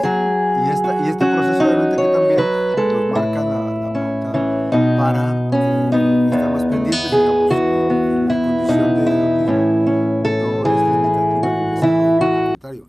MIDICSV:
0, 0, Header, 1, 2, 480
1, 0, Start_track
1, 0, Key_signature, 4, "major"
1, 0, Tempo, 785340
1, 28, Time_signature, 4, 2, 24, 8
1, 7671, End_track
2, 0, Start_track
2, 0, Title_t, "Steel-string acoustic guitar"
2, 0, Program_c, 0, 25
2, 0, Note_on_c, 0, 61, 63
2, 19, Note_on_c, 0, 68, 89
2, 27, Note_on_c, 0, 54, 74
2, 511, Note_on_c, 0, 66, 48
2, 728, Note_off_c, 0, 66, 0
2, 733, Note_off_c, 0, 68, 0
2, 736, Note_on_c, 0, 66, 92
2, 737, Note_off_c, 0, 61, 0
2, 739, Note_on_c, 0, 61, 62
2, 977, Note_on_c, 0, 63, 88
2, 1209, Note_on_c, 0, 73, 95
2, 1443, Note_off_c, 0, 54, 0
2, 1448, Note_off_c, 0, 61, 0
2, 1451, Note_on_c, 0, 54, 63
2, 1453, Note_off_c, 0, 73, 0
2, 1455, Note_off_c, 0, 66, 0
2, 1455, Note_on_c, 0, 71, 95
2, 1690, Note_off_c, 0, 54, 0
2, 1692, Note_on_c, 0, 56, 59
2, 1695, Note_off_c, 0, 63, 0
2, 1695, Note_on_c, 0, 69, 76
2, 1925, Note_off_c, 0, 71, 0
2, 1926, Note_on_c, 0, 45, 65
2, 1927, Note_on_c, 0, 64, 76
2, 1933, Note_off_c, 0, 56, 0
2, 1935, Note_off_c, 0, 69, 0
2, 2412, Note_on_c, 0, 61, 45
2, 2647, Note_off_c, 0, 61, 0
2, 2652, Note_on_c, 0, 52, 58
2, 2655, Note_on_c, 0, 61, 45
2, 2861, Note_off_c, 0, 45, 0
2, 2866, Note_off_c, 0, 61, 0
2, 2885, Note_on_c, 0, 63, 101
2, 2890, Note_off_c, 0, 64, 0
2, 2894, Note_on_c, 0, 47, 67
2, 2895, Note_off_c, 0, 52, 0
2, 3374, Note_off_c, 0, 63, 0
2, 3376, Note_on_c, 0, 61, 79
2, 3391, Note_on_c, 0, 59, 45
2, 3616, Note_off_c, 0, 61, 0
2, 3619, Note_on_c, 0, 63, 84
2, 3623, Note_off_c, 0, 59, 0
2, 3630, Note_on_c, 0, 59, 57
2, 3840, Note_off_c, 0, 59, 0
2, 3863, Note_on_c, 0, 40, 70
2, 3864, Note_off_c, 0, 47, 0
2, 3869, Note_on_c, 0, 59, 45
2, 4104, Note_off_c, 0, 59, 0
2, 4106, Note_on_c, 0, 57, 46
2, 4229, Note_off_c, 0, 57, 0
2, 4229, Note_on_c, 0, 59, 35
2, 4353, Note_on_c, 0, 68, 86
2, 4584, Note_off_c, 0, 68, 0
2, 4587, Note_on_c, 0, 66, 85
2, 4590, Note_on_c, 0, 52, 63
2, 4820, Note_off_c, 0, 59, 0
2, 4828, Note_on_c, 0, 59, 46
2, 4829, Note_off_c, 0, 63, 0
2, 5068, Note_off_c, 0, 66, 0
2, 5070, Note_on_c, 0, 64, 83
2, 5308, Note_on_c, 0, 47, 60
2, 5309, Note_on_c, 0, 63, 86
2, 5533, Note_off_c, 0, 64, 0
2, 5540, Note_on_c, 0, 64, 84
2, 5789, Note_off_c, 0, 40, 0
2, 5790, Note_off_c, 0, 63, 0
2, 5791, Note_off_c, 0, 47, 0
2, 5791, Note_on_c, 0, 45, 64
2, 5795, Note_off_c, 0, 59, 0
2, 5798, Note_on_c, 0, 61, 44
2, 6022, Note_off_c, 0, 61, 0
2, 6029, Note_on_c, 0, 61, 47
2, 6260, Note_off_c, 0, 64, 0
2, 6263, Note_on_c, 0, 69, 96
2, 6504, Note_off_c, 0, 52, 0
2, 6507, Note_off_c, 0, 69, 0
2, 6510, Note_on_c, 0, 68, 93
2, 6511, Note_on_c, 0, 52, 61
2, 6747, Note_on_c, 0, 64, 46
2, 6984, Note_off_c, 0, 68, 0
2, 6986, Note_on_c, 0, 66, 86
2, 7216, Note_off_c, 0, 52, 0
2, 7223, Note_on_c, 0, 52, 62
2, 7225, Note_off_c, 0, 64, 0
2, 7227, Note_off_c, 0, 66, 0
2, 7232, Note_on_c, 0, 64, 88
2, 7459, Note_off_c, 0, 64, 0
2, 7461, Note_on_c, 0, 66, 95
2, 7671, Note_off_c, 0, 45, 0
2, 7671, Note_off_c, 0, 52, 0
2, 7671, Note_off_c, 0, 61, 0
2, 7671, Note_off_c, 0, 66, 0
2, 7671, End_track
0, 0, End_of_file